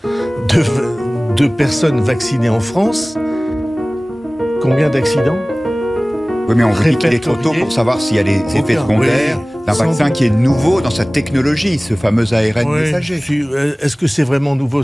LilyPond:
\new Staff \with { instrumentName = "Grand piano" } { \time 4/4 \key bes \minor \tempo 4 = 93 << { aes'16 ces''8 bes'16 aes'8 ges'8 f'8 ees'8 ges'8 f'8~ | f'8 ees'8 ees'4 ges'4 bes'8 des''8 | bes'16 des''8 c''16 bes'8 aes'8 ges'8 f'8 ges'8 f'8~ | f'8 ees'8 ees'4 f'4 a'8 c''8 |
<bes,, f, f bes des' f' des''>1 | } \\ { bes16 f'16 bes16 d'16 bes16 f'16 bes16 d'16 bes16 f'16 bes16 d'16 bes16 f'16 bes16 d'16 | bes16 ges'16 bes16 r16 bes16 ges'16 bes16 ees'16 bes16 ges'16 bes16 ees'16 bes16 ges'16 bes16 ees'16 | bes16 ges'16 bes16 ees'16 bes16 ges'16 bes16 ees'16 bes16 r16 bes16 ees'16 bes16 ges'16 bes16 ees'16 | bes16 f'16 c'16 f'16 bes16 c'16 f'16 c'16 bes16 f'16 c'16 f'16 bes16 c'16 f'16 c'16 |
r1 | } >> }